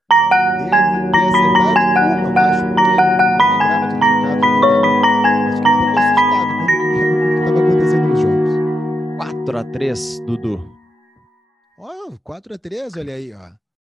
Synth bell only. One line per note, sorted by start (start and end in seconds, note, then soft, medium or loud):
0.11 0.28 A#5 medium
0.11 0.28 A#6 medium
0.31 0.48 F#5 medium
0.31 0.49 F#6 medium
0.72 0.89 G#5 medium
0.72 0.90 G#6 medium
1.14 1.30 A#5 medium
1.14 1.31 A#6 medium
1.34 1.51 B5 medium
1.34 1.51 B6 medium
1.55 1.72 A#5 medium
1.55 1.72 A#6 medium
1.76 1.92 G#5 loud
1.76 1.93 G#6 medium
1.96 2.13 F#5 medium
1.96 2.13 F#6 medium
2.36 2.53 F#5 medium
2.36 2.54 F#6 medium
2.77 2.94 A#5 medium
2.77 2.95 A#6 medium
2.98 3.15 F#5 medium
2.98 3.16 F#6 medium
3.19 3.36 F#5 medium
3.19 3.36 F#6 medium
3.40 3.56 B5 loud
3.40 3.57 B6 medium
3.60 3.77 G#5 medium
3.60 3.77 G#6 medium
4.01 4.18 A#5 medium
4.01 4.19 A#6 medium
4.43 4.59 B5 medium
4.43 4.60 B6 medium
4.62 4.80 C#5 medium
4.62 4.79 C#6 medium
4.83 5.00 B5 medium
4.83 5.01 B6 medium
5.03 5.20 A#5 loud
5.03 5.21 A#6 medium
5.24 5.41 G#5 medium
5.24 5.42 G#6 medium
5.65 5.95 A#5 medium
5.65 5.95 A#6 medium
5.97 6.14 G#5 medium
5.97 6.14 G#6 medium
6.17 6.65 B5 medium
6.17 6.65 B6 medium
6.68 7.88 A#6 medium